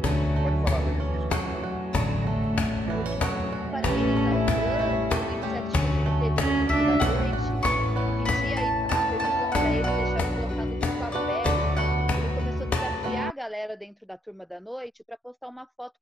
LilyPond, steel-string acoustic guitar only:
\new Staff \with { instrumentName = "Steel-string acoustic guitar" } { \time 3/4 \key d \major \tempo 4 = 95 <d fis a cis' fis'>4 <fis a cis' fis'>4 <fis a cis' fis'>4 | <d fis a cis' fis'>4 <fis a cis' fis'>4 <fis a cis' fis'>4 | <a, e g a cis' a'>4 <g a cis' a'>8 <g a cis' a'>8 <g a cis' a'>8 <g a cis' a'>8 | <d fis a cis' fis'>4 <fis a cis' fis'>8 <a fis'>8 <fis a cis' fis'>4 |
<a cis' e' b'>4 <a cis' e' b'>4 <a cis' e' b'>8 <cis' e' b'>8 | <b, fis d' fis' b'>4 <fis d' fis' b'>8 <d' fis' b'>8 <fis d' fis' b'>8 <d' fis' b'>8 | <d fis a fis' b'>4 <fis a fis' b'>8 <a fis' b'>8 <fis a fis' b'>8 <a fis' b'>8 | }